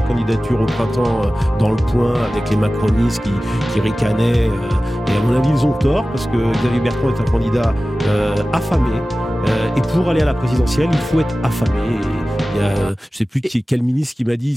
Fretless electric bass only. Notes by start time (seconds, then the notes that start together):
Already playing: G#1
0.32 G#1
0.50 G#1
1.05 G#1
1.78 G#1
2.33 G#1
2.88 A#1
3.24 A#1
3.43 A#1
3.98 A#1
4.71 A#1
5.26 A#1
5.81 G#1
6.17 G#1
6.36 G#1
6.91 G#1
7.64 G#1
8.19 G#1
8.73 A#1
9.10 A#1
9.28 A#1
9.83 A#1
10.56 A#1
11.10 A#1
11.66 G#1
12.02 G#1
12.21 G#1
12.75 G#1